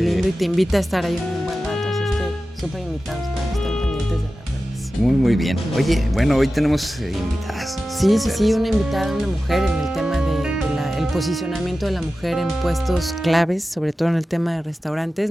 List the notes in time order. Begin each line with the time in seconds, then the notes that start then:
Already playing: D2
0.07 snare
0.22 E2, kick, hi-hat pedal, ride
0.54 ride
0.69 D#2, kick, ride
1.01 snare
1.17 F#2 F#4, kick, hi-hat pedal, ride
1.33 snare
1.47 muted upright bass stroke, snare, ride
1.64 G#2 G#4, kick, ride
2.11 D#2, kick, hi-hat pedal, ride
2.58 C#2, kick, ride
3.06 C2 F4, kick, hi-hat pedal, ride
3.36 snare, ride
3.52 A#1 G#4, kick
3.84 kick
3.99 G#1, kick, hi-hat pedal, ride
4.30 muted upright bass stroke
4.46 C2, kick, ride
4.93 A#1, hi-hat pedal, high tom
5.09 high tom
5.25 high tom
5.40 F1, floor tom
5.56 snare
5.72 snare
5.87 A1, snare, hi-hat pedal
6.18 muted upright bass stroke, kick, crash
6.35 A#1, kick
6.82 C#2, kick, hi-hat pedal, ride
7.13 G#3, snare, ride
7.30 D#2, kick, ride
7.61 C4
7.77 F2, kick, hi-hat pedal, ride
8.09 C#4, ride
8.24 D#2 A#3, kick, ride
8.40 C#2
8.56 A#1
8.72 C#2 C#4, kick, hi-hat pedal, ride
9.03 ride
9.19 C2, kick, ride
9.36 snare
9.50 C4, snare
9.66 D#2, kick, hi-hat pedal, ride
9.97 C#4, muted upright bass stroke, ride
10.13 C#2, kick, ride
10.44 D#4
10.60 C2 C4, kick, hi-hat pedal, ride
10.93 ride
11.08 D#2 D#4, kick, ride
11.55 C#2, kick, hi-hat pedal, ride
11.86 ride
12.02 A#1, kick, ride
12.32 C4
12.49 C2, kick, hi-hat pedal, ride
12.80 ride
12.96 D#2 D#4, kick, ride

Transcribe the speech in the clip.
lindo y te invita a estar ahí un buen rato. Así es que súper invitados para que estén pendientes de las redes. Muy, muy bien. Oye, bueno, hoy tenemos eh, invitadas. Sí, sí, sí, una invitada, una mujer en el tema de, de la, el posicionamiento de la mujer en puestos claves, sobre todo en el tema de restaurantes.